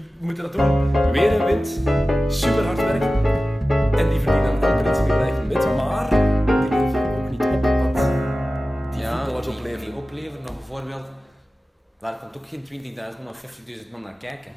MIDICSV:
0, 0, Header, 1, 3, 480
1, 0, Start_track
1, 0, Key_signature, -5, "major"
1, 0, Tempo, 462250
1, 602, Time_signature, 4, 2, 24, 8
1, 12298, End_track
2, 0, Start_track
2, 0, Title_t, "Grand piano"
2, 0, Program_c, 0, 0
2, 601, Note_on_c, 0, 61, 70
2, 610, Note_on_c, 0, 68, 64
2, 611, Note_on_c, 0, 49, 68
2, 611, Note_on_c, 0, 72, 66
2, 616, Note_on_c, 0, 77, 85
2, 849, Note_off_c, 0, 61, 0
2, 854, Note_off_c, 0, 68, 0
2, 854, Note_off_c, 0, 72, 0
2, 857, Note_off_c, 0, 77, 0
2, 978, Note_on_c, 0, 61, 75
2, 981, Note_on_c, 0, 72, 68
2, 982, Note_on_c, 0, 68, 69
2, 990, Note_on_c, 0, 77, 81
2, 1115, Note_off_c, 0, 61, 0
2, 1117, Note_off_c, 0, 68, 0
2, 1117, Note_off_c, 0, 72, 0
2, 1122, Note_off_c, 0, 77, 0
2, 1211, Note_on_c, 0, 61, 71
2, 1215, Note_on_c, 0, 72, 65
2, 1216, Note_on_c, 0, 68, 63
2, 1223, Note_on_c, 0, 77, 74
2, 1312, Note_off_c, 0, 49, 0
2, 1372, Note_off_c, 0, 61, 0
2, 1374, Note_off_c, 0, 72, 0
2, 1375, Note_off_c, 0, 68, 0
2, 1378, Note_off_c, 0, 77, 0
2, 1448, Note_on_c, 0, 61, 69
2, 1451, Note_on_c, 0, 68, 58
2, 1455, Note_on_c, 0, 72, 66
2, 1459, Note_on_c, 0, 77, 76
2, 1559, Note_off_c, 0, 61, 0
2, 1560, Note_off_c, 0, 68, 0
2, 1562, Note_off_c, 0, 72, 0
2, 1564, Note_off_c, 0, 77, 0
2, 1564, Note_on_c, 0, 52, 55
2, 1934, Note_on_c, 0, 62, 67
2, 1940, Note_on_c, 0, 68, 66
2, 1946, Note_on_c, 0, 71, 58
2, 1947, Note_on_c, 0, 76, 78
2, 2074, Note_off_c, 0, 62, 0
2, 2077, Note_off_c, 0, 68, 0
2, 2079, Note_off_c, 0, 71, 0
2, 2080, Note_off_c, 0, 76, 0
2, 2167, Note_on_c, 0, 68, 65
2, 2168, Note_on_c, 0, 62, 70
2, 2170, Note_on_c, 0, 71, 64
2, 2176, Note_on_c, 0, 74, 78
2, 2268, Note_off_c, 0, 52, 0
2, 2396, Note_off_c, 0, 68, 0
2, 2397, Note_off_c, 0, 62, 0
2, 2398, Note_off_c, 0, 71, 0
2, 2401, Note_off_c, 0, 74, 0
2, 2517, Note_on_c, 0, 68, 73
2, 2518, Note_on_c, 0, 61, 72
2, 2522, Note_on_c, 0, 45, 64
2, 2525, Note_on_c, 0, 69, 66
2, 2527, Note_on_c, 0, 76, 80
2, 2767, Note_off_c, 0, 68, 0
2, 2768, Note_off_c, 0, 61, 0
2, 2771, Note_off_c, 0, 69, 0
2, 2772, Note_off_c, 0, 76, 0
2, 2882, Note_on_c, 0, 61, 72
2, 2887, Note_on_c, 0, 68, 76
2, 2895, Note_on_c, 0, 69, 66
2, 2898, Note_on_c, 0, 76, 82
2, 3027, Note_off_c, 0, 61, 0
2, 3030, Note_off_c, 0, 68, 0
2, 3034, Note_off_c, 0, 69, 0
2, 3035, Note_off_c, 0, 76, 0
2, 3121, Note_on_c, 0, 61, 69
2, 3127, Note_on_c, 0, 68, 62
2, 3130, Note_on_c, 0, 69, 66
2, 3131, Note_on_c, 0, 78, 76
2, 3227, Note_off_c, 0, 45, 0
2, 3287, Note_off_c, 0, 61, 0
2, 3290, Note_off_c, 0, 68, 0
2, 3291, Note_off_c, 0, 69, 0
2, 3292, Note_off_c, 0, 78, 0
2, 3362, Note_on_c, 0, 61, 69
2, 3371, Note_on_c, 0, 68, 63
2, 3372, Note_on_c, 0, 69, 64
2, 3377, Note_on_c, 0, 76, 70
2, 3672, Note_off_c, 0, 61, 0
2, 3676, Note_off_c, 0, 68, 0
2, 3677, Note_off_c, 0, 69, 0
2, 3680, Note_off_c, 0, 76, 0
2, 3839, Note_on_c, 0, 61, 72
2, 3844, Note_on_c, 0, 68, 68
2, 3846, Note_on_c, 0, 69, 69
2, 3850, Note_on_c, 0, 76, 77
2, 3985, Note_off_c, 0, 61, 0
2, 3988, Note_off_c, 0, 68, 0
2, 3988, Note_off_c, 0, 69, 0
2, 3991, Note_off_c, 0, 76, 0
2, 4078, Note_on_c, 0, 68, 64
2, 4079, Note_on_c, 0, 61, 70
2, 4087, Note_on_c, 0, 69, 66
2, 4088, Note_on_c, 0, 71, 75
2, 4311, Note_off_c, 0, 61, 0
2, 4311, Note_off_c, 0, 68, 0
2, 4315, Note_off_c, 0, 69, 0
2, 4316, Note_off_c, 0, 71, 0
2, 4428, Note_on_c, 0, 61, 72
2, 4433, Note_on_c, 0, 67, 67
2, 4435, Note_on_c, 0, 70, 68
2, 4438, Note_on_c, 0, 43, 63
2, 4442, Note_on_c, 0, 75, 81
2, 4681, Note_off_c, 0, 61, 0
2, 4684, Note_off_c, 0, 67, 0
2, 4685, Note_off_c, 0, 70, 0
2, 4688, Note_off_c, 0, 75, 0
2, 4800, Note_on_c, 0, 61, 83
2, 4804, Note_on_c, 0, 67, 72
2, 4805, Note_on_c, 0, 70, 67
2, 4810, Note_on_c, 0, 75, 90
2, 4945, Note_off_c, 0, 61, 0
2, 4947, Note_off_c, 0, 67, 0
2, 4947, Note_off_c, 0, 70, 0
2, 4950, Note_off_c, 0, 75, 0
2, 5037, Note_on_c, 0, 67, 68
2, 5040, Note_on_c, 0, 61, 69
2, 5042, Note_on_c, 0, 70, 65
2, 5048, Note_on_c, 0, 75, 79
2, 5143, Note_off_c, 0, 43, 0
2, 5203, Note_off_c, 0, 67, 0
2, 5205, Note_off_c, 0, 61, 0
2, 5206, Note_off_c, 0, 70, 0
2, 5209, Note_off_c, 0, 75, 0
2, 5284, Note_on_c, 0, 61, 65
2, 5288, Note_on_c, 0, 67, 67
2, 5291, Note_on_c, 0, 70, 67
2, 5292, Note_on_c, 0, 75, 80
2, 5591, Note_off_c, 0, 61, 0
2, 5594, Note_off_c, 0, 67, 0
2, 5595, Note_off_c, 0, 70, 0
2, 5595, Note_off_c, 0, 75, 0
2, 5759, Note_on_c, 0, 61, 73
2, 5765, Note_on_c, 0, 67, 68
2, 5769, Note_on_c, 0, 70, 66
2, 5770, Note_on_c, 0, 72, 82
2, 5870, Note_off_c, 0, 72, 0
2, 5879, Note_on_c, 0, 75, 59
2, 5886, Note_on_c, 0, 72, 56
2, 5904, Note_off_c, 0, 61, 0
2, 5907, Note_off_c, 0, 67, 0
2, 5909, Note_off_c, 0, 70, 0
2, 6126, Note_off_c, 0, 75, 0
2, 6135, Note_off_c, 0, 72, 0
2, 6136, Note_on_c, 0, 79, 59
2, 6141, Note_on_c, 0, 75, 50
2, 6341, Note_off_c, 0, 75, 0
2, 6349, Note_on_c, 0, 60, 73
2, 6350, Note_on_c, 0, 66, 67
2, 6352, Note_on_c, 0, 44, 63
2, 6356, Note_on_c, 0, 68, 70
2, 6356, Note_on_c, 0, 75, 80
2, 6596, Note_off_c, 0, 79, 0
2, 6601, Note_off_c, 0, 60, 0
2, 6601, Note_off_c, 0, 66, 0
2, 6605, Note_off_c, 0, 68, 0
2, 6605, Note_off_c, 0, 75, 0
2, 6723, Note_on_c, 0, 60, 76
2, 6730, Note_on_c, 0, 66, 70
2, 6730, Note_on_c, 0, 68, 72
2, 6735, Note_on_c, 0, 70, 84
2, 6865, Note_off_c, 0, 60, 0
2, 6869, Note_off_c, 0, 66, 0
2, 6869, Note_off_c, 0, 68, 0
2, 6872, Note_off_c, 0, 70, 0
2, 6969, Note_on_c, 0, 60, 71
2, 6971, Note_on_c, 0, 66, 64
2, 6973, Note_on_c, 0, 68, 65
2, 6981, Note_on_c, 0, 78, 75
2, 7059, Note_off_c, 0, 44, 0
2, 7128, Note_off_c, 0, 60, 0
2, 7129, Note_off_c, 0, 66, 0
2, 7130, Note_off_c, 0, 68, 0
2, 7134, Note_off_c, 0, 78, 0
2, 7205, Note_on_c, 0, 60, 68
2, 7209, Note_on_c, 0, 66, 58
2, 7212, Note_on_c, 0, 68, 55
2, 7213, Note_on_c, 0, 75, 66
2, 7511, Note_off_c, 0, 60, 0
2, 7513, Note_off_c, 0, 66, 0
2, 7515, Note_off_c, 0, 68, 0
2, 7515, Note_off_c, 0, 75, 0
2, 7683, Note_on_c, 0, 60, 71
2, 7686, Note_on_c, 0, 66, 58
2, 7686, Note_on_c, 0, 68, 65
2, 7693, Note_on_c, 0, 75, 70
2, 7825, Note_off_c, 0, 60, 0
2, 7827, Note_off_c, 0, 66, 0
2, 7827, Note_off_c, 0, 68, 0
2, 7830, Note_off_c, 0, 75, 0
2, 7925, Note_on_c, 0, 60, 70
2, 7926, Note_on_c, 0, 66, 69
2, 7935, Note_on_c, 0, 68, 60
2, 7936, Note_on_c, 0, 75, 82
2, 8152, Note_off_c, 0, 60, 0
2, 8153, Note_off_c, 0, 66, 0
2, 8157, Note_off_c, 0, 68, 0
2, 8158, Note_off_c, 0, 75, 0
2, 8252, Note_on_c, 0, 48, 68
2, 8266, Note_on_c, 0, 65, 61
2, 8274, Note_on_c, 0, 37, 71
2, 8281, Note_on_c, 0, 68, 66
2, 8294, Note_on_c, 0, 73, 74
2, 11669, Note_off_c, 0, 48, 0
2, 11683, Note_off_c, 0, 65, 0
2, 11691, Note_off_c, 0, 37, 0
2, 11698, Note_off_c, 0, 68, 0
2, 11711, Note_off_c, 0, 73, 0
2, 12298, End_track
3, 0, Start_track
3, 0, Title_t, "Upright bass"
3, 0, Program_c, 1, 32
3, 599, Note_on_c, 1, 37, 81
3, 1009, Note_off_c, 1, 37, 0
3, 1078, Note_on_c, 1, 39, 78
3, 1307, Note_off_c, 1, 39, 0
3, 1348, Note_on_c, 1, 41, 76
3, 1530, Note_off_c, 1, 41, 0
3, 1560, Note_on_c, 1, 40, 82
3, 1833, Note_on_c, 1, 37, 71
3, 1849, Note_off_c, 1, 40, 0
3, 2047, Note_on_c, 1, 30, 68
3, 2062, Note_off_c, 1, 37, 0
3, 2526, Note_off_c, 1, 30, 0
3, 2526, Note_on_c, 1, 33, 83
3, 2932, Note_off_c, 1, 33, 0
3, 2998, Note_on_c, 1, 30, 80
3, 3226, Note_off_c, 1, 30, 0
3, 3263, Note_on_c, 1, 32, 74
3, 3447, Note_off_c, 1, 32, 0
3, 3477, Note_on_c, 1, 33, 84
3, 3705, Note_off_c, 1, 33, 0
3, 3748, Note_on_c, 1, 37, 74
3, 3929, Note_off_c, 1, 37, 0
3, 3964, Note_on_c, 1, 32, 70
3, 4370, Note_off_c, 1, 32, 0
3, 4439, Note_on_c, 1, 31, 77
3, 4909, Note_off_c, 1, 31, 0
3, 4909, Note_on_c, 1, 34, 70
3, 5140, Note_off_c, 1, 34, 0
3, 5173, Note_on_c, 1, 32, 72
3, 5360, Note_off_c, 1, 32, 0
3, 5397, Note_on_c, 1, 36, 82
3, 5624, Note_off_c, 1, 36, 0
3, 5658, Note_on_c, 1, 34, 71
3, 5842, Note_off_c, 1, 34, 0
3, 5872, Note_on_c, 1, 31, 79
3, 6282, Note_off_c, 1, 31, 0
3, 6347, Note_on_c, 1, 32, 78
3, 6759, Note_off_c, 1, 32, 0
3, 6832, Note_on_c, 1, 36, 68
3, 7242, Note_off_c, 1, 36, 0
3, 7319, Note_on_c, 1, 32, 79
3, 7544, Note_off_c, 1, 32, 0
3, 7578, Note_on_c, 1, 34, 67
3, 7762, Note_off_c, 1, 34, 0
3, 7794, Note_on_c, 1, 36, 69
3, 8203, Note_off_c, 1, 36, 0
3, 8270, Note_on_c, 1, 37, 68
3, 11686, Note_off_c, 1, 37, 0
3, 12298, End_track
0, 0, End_of_file